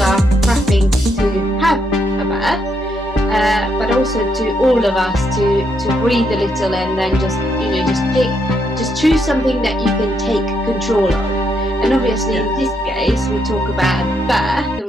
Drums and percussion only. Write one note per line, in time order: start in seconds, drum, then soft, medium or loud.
0.06 shaker soft
0.18 kick loud
0.18 shaker soft
0.31 shaker soft
0.43 open hi-hat loud
0.43 shaker medium
0.56 shaker soft
0.68 kick loud
0.68 shaker soft
0.81 shaker soft
0.93 open hi-hat medium
0.93 shaker medium
1.06 shaker soft